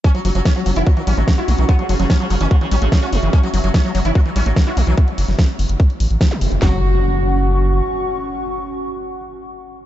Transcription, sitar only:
0.04 0.09 C#4 medium
0.15 0.19 F#3 medium
0.25 0.30 F#3 medium
0.35 0.40 F#3 medium
0.45 0.50 C#4 loud
0.56 0.61 F#3 medium
0.66 0.71 F#3 medium
0.76 0.81 E4 medium
0.87 0.91 F#3 medium
0.97 1.02 F#3 medium
1.07 1.12 C#4 medium
1.17 1.22 F#3 medium
1.28 1.32 F#3 medium
1.38 1.43 E4 medium
1.48 1.53 F#3 medium
1.58 1.63 F#3 medium
1.69 1.74 B3 loud
1.79 1.84 C#3 medium
1.89 1.94 C#3 medium
2.00 2.04 C#3 medium
2.10 2.15 C#4 loud
2.20 2.25 C#3 medium
2.30 2.35 C#3 medium
2.41 2.45 C#4 medium
2.51 2.56 C#3 medium
2.61 2.66 C#3 medium
2.71 2.76 C#4 medium
2.82 2.87 C#3 medium
2.92 2.97 C#3 medium
3.02 3.07 C#4 medium
3.13 3.17 C#3 medium
3.23 3.28 C#3 medium
3.33 3.38 C#4 loud
3.43 3.48 F#3 medium
3.54 3.58 F#3 medium
3.64 3.69 F#3 medium
3.74 3.79 C#4 loud
3.85 3.89 F#3 medium
3.95 4.00 F#3 medium
4.05 4.10 E4 medium
4.15 4.20 F#3 medium
4.26 4.30 F#3 medium
4.36 4.41 C#4 medium
4.46 4.51 F#3 medium
4.57 4.61 F#3 medium
4.67 4.71 E4 loud
4.77 4.82 F#3 medium
4.87 4.92 F#3 medium
6.62 9.86 F#4 medium

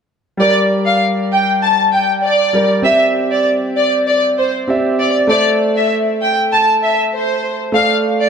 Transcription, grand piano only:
0.37 2.49 G3 medium
0.37 2.50 G4 medium
0.37 2.51 A#4 medium
0.43 2.52 D5 medium
2.53 2.84 G3 soft
2.53 2.83 G4 soft
2.53 2.85 A#4 soft
2.53 2.84 D5 medium
2.82 4.64 C4 medium
2.82 4.65 G4 medium
2.82 4.65 D5 medium
2.88 4.66 E5 medium
4.67 5.29 C4 medium
4.67 5.30 G4 medium
4.67 5.30 D5 medium
4.67 5.31 E5 medium
5.27 7.69 A3 medium
5.27 7.70 A4 medium
5.27 7.71 C5 medium
5.33 7.72 E5 medium
7.72 8.29 A3 medium
7.72 8.29 A4 medium
7.72 8.29 D5 medium
7.78 8.29 F5 medium

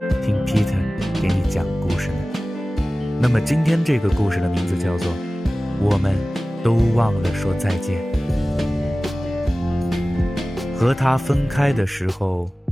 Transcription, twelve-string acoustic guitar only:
0.00 0.11 F4 medium
0.00 0.11 A4 medium
0.10 0.55 C3 medium
0.10 0.55 E3 medium
0.10 0.53 G3 medium
0.10 0.53 C4 medium
0.10 0.54 E4 medium
0.10 0.55 C5 medium
0.54 0.97 G3 medium
0.54 0.98 C4 medium
0.54 1.00 E4 medium
0.54 1.00 C5 medium
0.98 1.41 G3 medium
0.98 1.43 C4 medium
0.98 1.43 E4 medium
0.98 1.44 C5 medium
1.43 1.86 G3 medium
1.43 1.87 D4 medium
1.43 1.88 A4 medium
1.43 1.88 B4 medium
1.87 2.10 G3 medium
1.87 2.10 D4 medium
1.87 2.09 A4 medium
1.87 2.08 B4 medium
2.09 2.30 D4 soft
2.09 2.31 A4 soft
2.09 2.31 B4 soft
2.30 2.54 G3 medium
2.30 2.54 D4 medium
2.30 2.53 A4 medium
2.30 2.52 B4 medium
2.53 2.76 D4 soft
2.53 2.77 A4 soft
2.53 2.77 B4 soft
2.76 3.22 D3 medium
2.76 3.19 A3 medium
2.76 3.20 D4 medium
2.76 3.21 F#4 medium
2.76 3.23 A4 medium
3.20 3.43 A3 medium
3.20 3.44 D4 medium
3.20 3.44 F#4 medium
3.20 3.42 A4 medium
3.43 3.64 D4 soft
3.43 3.65 F#4 soft
3.43 3.66 A4 medium
3.64 3.88 A3 medium
3.64 3.88 D4 medium
3.64 3.88 F#4 medium
3.64 3.85 A4 medium
3.86 4.09 D4 soft
3.86 4.09 F#4 soft
3.86 4.09 A4 medium
4.09 4.55 F3 medium
4.09 4.52 A3 medium
4.09 4.54 C4 medium
4.09 4.55 F4 medium
4.09 4.56 A4 medium
4.53 4.98 A3 medium
4.53 4.99 C4 medium
4.53 4.99 F4 medium
4.53 5.01 A4 medium
4.99 5.45 A3 medium
4.99 5.45 C4 medium
4.99 5.45 F4 medium
4.99 5.46 A4 medium
5.46 5.90 C3 medium
5.46 5.90 E3 medium
5.46 5.90 G3 medium
5.46 5.90 C4 medium
5.46 5.91 E4 medium
5.46 5.91 C5 medium
5.90 6.12 G3 medium
5.90 6.12 C4 medium
5.90 6.12 E4 medium
5.90 6.11 C5 medium
6.12 6.32 G3 soft
6.12 6.33 C4 soft
6.12 6.33 E4 soft
6.12 6.34 C5 soft
6.33 6.56 G3 medium
6.33 6.57 C4 medium
6.33 6.57 E4 medium
6.33 6.56 C5 medium
6.57 6.76 G3 soft
6.57 6.78 C4 soft
6.57 6.79 E4 soft
6.57 6.80 C5 medium
6.77 7.22 G3 medium
6.77 7.23 D4 medium
6.77 7.24 A4 medium
6.77 7.24 B4 medium
7.23 7.67 G3 medium
7.23 7.68 D4 medium
7.23 7.69 A4 medium
7.23 7.70 B4 medium
7.68 8.13 G3 medium
7.68 8.14 D4 medium
7.68 8.15 A4 medium
7.68 8.15 B4 medium
8.13 8.58 D3 medium
8.13 8.56 A3 medium
8.13 8.56 D4 medium
8.13 8.57 F#4 medium
8.13 8.58 D5 medium
8.57 9.00 A3 medium
8.57 9.01 D4 medium
8.57 9.02 F#4 medium
8.57 9.03 D5 medium
9.02 9.24 A3 medium
9.02 9.24 D4 medium
9.02 9.22 F#4 medium
9.02 9.21 D5 medium
9.23 9.45 D4 soft
9.23 9.45 F#4 soft
9.23 9.45 D5 medium
9.44 9.90 F3 medium
9.44 9.89 A3 medium
9.44 9.91 C4 medium
9.44 9.91 F4 medium
9.44 9.92 C5 medium
9.91 10.14 A3 medium
9.91 10.14 C4 medium
9.91 10.14 F4 medium
9.91 10.12 C5 medium
10.14 10.36 C4 soft
10.14 10.36 F4 soft
10.14 10.36 C5 medium
10.36 10.58 A3 medium
10.36 10.59 C4 medium
10.36 10.58 F4 medium
10.36 10.57 C5 medium
10.58 10.80 C4 soft
10.58 10.81 F4 soft
10.58 10.81 C5 medium
10.80 11.25 C3 medium
10.80 11.25 E3 medium
10.80 11.21 G3 medium
10.80 11.23 C4 medium
10.80 11.23 E4 medium
10.80 11.24 C5 medium
11.22 11.68 G3 medium
11.22 11.69 C4 medium
11.22 11.69 E4 medium
11.22 11.70 C5 medium
11.69 11.84 G3 medium
11.69 11.84 C4 medium
11.69 11.84 E4 medium
11.69 11.84 C5 medium

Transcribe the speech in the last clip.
听 Peter 给你讲故事呢？那么，今天这个故事的名字叫做《我们都忘了说再见》。和他分开的时候，